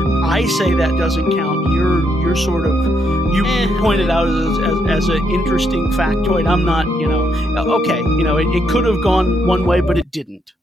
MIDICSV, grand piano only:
0, 0, Header, 1, 2, 480
1, 0, Start_track
1, 0, Tempo, 400000
1, 67, Time_signature, 4, 2, 24, 8
1, 12029, End_track
2, 0, Start_track
2, 0, Title_t, "Grand piano"
2, 0, Program_c, 0, 0
2, 0, Control_c, 0, 64, 127
2, 0, Note_on_c, 0, 48, 96
2, 0, Note_on_c, 0, 51, 79
2, 0, Note_on_c, 0, 55, 97
2, 0, Note_on_c, 0, 60, 84
2, 74, Note_off_c, 0, 48, 0
2, 74, Note_on_c, 0, 48, 92
2, 295, Note_off_c, 0, 51, 0
2, 313, Note_on_c, 0, 51, 84
2, 524, Note_off_c, 0, 55, 0
2, 542, Note_on_c, 0, 55, 77
2, 543, Note_off_c, 0, 60, 0
2, 790, Note_on_c, 0, 60, 92
2, 1242, Note_off_c, 0, 60, 0
2, 1260, Note_on_c, 0, 60, 88
2, 1271, Note_off_c, 0, 48, 0
2, 1495, Note_off_c, 0, 55, 0
2, 1510, Note_off_c, 0, 51, 0
2, 1513, Note_on_c, 0, 55, 101
2, 1751, Note_on_c, 0, 51, 82
2, 1989, Note_on_c, 0, 48, 86
2, 2218, Note_off_c, 0, 51, 0
2, 2236, Note_on_c, 0, 51, 81
2, 2452, Note_off_c, 0, 55, 0
2, 2464, Note_off_c, 0, 60, 0
2, 2470, Note_on_c, 0, 55, 76
2, 2704, Note_on_c, 0, 60, 95
2, 3173, Note_off_c, 0, 60, 0
2, 3188, Note_off_c, 0, 48, 0
2, 3191, Note_on_c, 0, 60, 89
2, 3410, Note_off_c, 0, 55, 0
2, 3428, Note_on_c, 0, 55, 100
2, 3432, Note_off_c, 0, 51, 0
2, 3663, Note_on_c, 0, 51, 73
2, 3905, Note_off_c, 0, 51, 0
2, 3908, Note_off_c, 0, 55, 0
2, 3909, Note_on_c, 0, 53, 86
2, 3910, Note_off_c, 0, 60, 0
2, 3922, Control_c, 0, 64, 0
2, 4152, Note_on_c, 0, 55, 72
2, 4158, Control_c, 0, 64, 127
2, 4389, Note_on_c, 0, 56, 80
2, 4635, Note_on_c, 0, 60, 90
2, 5086, Note_off_c, 0, 60, 0
2, 5104, Note_on_c, 0, 60, 86
2, 5109, Note_off_c, 0, 53, 0
2, 5335, Note_off_c, 0, 56, 0
2, 5350, Note_off_c, 0, 55, 0
2, 5353, Note_on_c, 0, 56, 97
2, 5584, Note_on_c, 0, 55, 78
2, 5829, Note_on_c, 0, 53, 88
2, 6045, Note_off_c, 0, 55, 0
2, 6063, Note_on_c, 0, 55, 76
2, 6294, Note_off_c, 0, 56, 0
2, 6306, Note_off_c, 0, 60, 0
2, 6312, Note_on_c, 0, 56, 78
2, 6543, Note_on_c, 0, 60, 95
2, 7011, Note_off_c, 0, 60, 0
2, 7028, Note_off_c, 0, 53, 0
2, 7029, Note_on_c, 0, 60, 84
2, 7253, Note_off_c, 0, 56, 0
2, 7266, Note_off_c, 0, 55, 0
2, 7271, Note_on_c, 0, 56, 95
2, 7504, Note_on_c, 0, 55, 86
2, 7746, Note_off_c, 0, 55, 0
2, 7748, Note_off_c, 0, 60, 0
2, 7748, Note_on_c, 0, 51, 89
2, 7750, Note_off_c, 0, 56, 0
2, 7763, Control_c, 0, 64, 0
2, 7954, Control_c, 0, 64, 127
2, 7981, Note_on_c, 0, 53, 71
2, 8233, Note_on_c, 0, 58, 87
2, 8476, Note_on_c, 0, 63, 97
2, 8930, Note_off_c, 0, 63, 0
2, 8948, Note_off_c, 0, 51, 0
2, 8948, Note_on_c, 0, 63, 85
2, 9167, Note_off_c, 0, 58, 0
2, 9184, Note_off_c, 0, 53, 0
2, 9185, Note_on_c, 0, 58, 97
2, 9429, Note_on_c, 0, 53, 77
2, 9668, Note_on_c, 0, 51, 88
2, 9893, Note_off_c, 0, 53, 0
2, 9911, Note_on_c, 0, 53, 80
2, 10124, Note_off_c, 0, 58, 0
2, 10142, Note_on_c, 0, 58, 81
2, 10148, Note_off_c, 0, 63, 0
2, 10393, Note_on_c, 0, 63, 92
2, 10843, Note_off_c, 0, 63, 0
2, 10861, Note_on_c, 0, 63, 88
2, 10868, Note_off_c, 0, 51, 0
2, 11095, Note_off_c, 0, 58, 0
2, 11109, Note_off_c, 0, 53, 0
2, 11113, Note_on_c, 0, 58, 94
2, 11341, Note_on_c, 0, 53, 74
2, 11584, Note_off_c, 0, 53, 0
2, 11585, Note_off_c, 0, 63, 0
2, 11589, Note_on_c, 0, 48, 87
2, 11590, Note_off_c, 0, 58, 0
2, 11604, Control_c, 0, 64, 0
2, 11823, Control_c, 0, 64, 127
2, 11827, Note_on_c, 0, 51, 75
2, 12029, Note_off_c, 0, 48, 0
2, 12029, Note_off_c, 0, 51, 0
2, 12029, End_track
0, 0, End_of_file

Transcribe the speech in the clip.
I say that doesn't count. You're you're sort of you, Eh, you pointed out as as, as an interesting factoid. I'm not, you know, okay, you know, it, it could have gone one way, but it didn't.